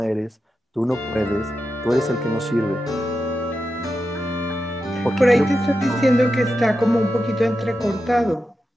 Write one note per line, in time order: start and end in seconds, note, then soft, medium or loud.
0.91 1.86 D2 soft
0.91 2.89 F4 soft
0.91 1.27 F5 medium
1.25 1.59 E5 medium
1.58 1.90 D5 medium
1.90 2.83 D3 soft
1.90 2.89 D3 soft
1.90 2.60 A3 soft
1.90 2.60 F4 soft
1.90 2.60 A4 soft
1.90 2.22 C5 medium
2.23 2.54 A#4 medium
2.55 2.86 C5 medium
2.87 3.79 E2 soft
2.87 3.83 E2 soft
2.87 3.79 A3 soft
2.87 3.85 E4 soft
2.87 3.80 G4 soft
2.87 3.80 A4 soft
2.87 3.54 C#5 medium
3.52 3.86 E5 medium
3.84 4.79 F2 soft
3.84 4.85 F2 soft
3.84 4.79 D4 soft
3.84 4.18 D4 soft
3.84 4.80 A4 soft
3.84 4.83 D5 medium
4.16 4.52 F4 medium
4.50 4.83 A4 medium
4.83 5.77 G2 soft
4.83 5.84 G2 medium
4.83 5.17 D4 medium
4.83 5.83 G5 medium
5.15 5.48 E4 medium
5.49 5.83 F4 medium
5.81 6.77 A#2 soft
5.81 6.81 A#2 medium
5.81 6.53 D4 soft
5.81 6.80 G4 medium
5.81 6.53 G4 soft
5.81 6.53 A#4 soft
5.81 6.48 E5 medium
6.47 6.79 D5 medium
6.80 7.77 A2 soft
6.80 7.79 A2 soft
6.80 8.28 E4 medium
6.80 7.78 C#5 medium
7.81 8.34 E2 soft
7.81 8.34 A3 soft
7.81 8.34 E4 soft
7.81 8.34 A4 soft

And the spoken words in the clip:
eres, tú no puedes, tú eres el que no sirve? Por ahí te estoy diciendo que está como un poquito entrecortado.